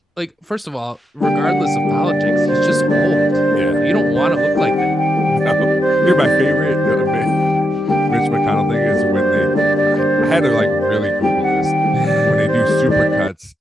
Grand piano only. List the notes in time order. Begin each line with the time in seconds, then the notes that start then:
1.21 D3 G3 A#3 G4
1.84 D3 G3 A#3 G4
2.25 D3 G3 A#3 F#4
2.67 D3 G3 A#3 G4
2.88 D3 G3 A#3 G4
3.50 D3 G3 A#3 G4
3.92 D3 G3 A#3 G4
4.55 D#3 G3 C4 G4
5.17 D#3 G3 C4 G4
5.59 D#3 G3 C4 G4
6.01 D#3 G3 C4 G4
6.21 D#3 G3 C4 G4
6.84 D#3 G3 C4 G4
7.25 D#3 G3 C4 G4
7.87 D3 G3 A#3 G4
8.50 D3 G3 A#3 G4
8.92 D3 G3 A#3 F#4
9.34 D3 G3 A#3 G4
9.54 D3 G3 A#3 G4
10.17 D3 G3 A#3 G4
10.58 D3 G3 A#3 G4
11.22 D#3 G3 C4 G4
11.84 D#3 G3 C4 G4
12.25 D#3 G3 C4 G4
12.67 D#3 G3 C4 G4
12.88 D#3 G3 C4 G4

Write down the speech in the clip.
like first of all, regardless of politics, he's just old. yeah, You don't want to look like that. no, dude. My favorite uh, Mitch McConnell thing is when they. I, I had to like really Google this when they do super cuts.